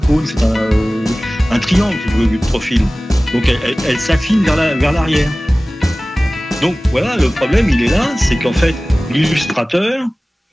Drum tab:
HH |o-o-o-o-|o-o-o-o-|o-o-o-o-|o-o-o-o-|
SD |--o---o-|--o---o-|--o---o-|--o---o-|
BD |o---o---|o---oo--|o---o---|o---oo--|

HH |o-o-o-o-|o-o-o-o-|o-o-o-o-|
SD |--o---o-|--o---o-|--o---o-|
BD |o---o---|o---oo--|o---o---|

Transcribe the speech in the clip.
cône, c'est un, euh, triangle si tu veux de profil. Donc elle, s'affine vers la l'arrière. Donc voilà, le problème, il est là, c'est qu'en fait, l'illustrateur,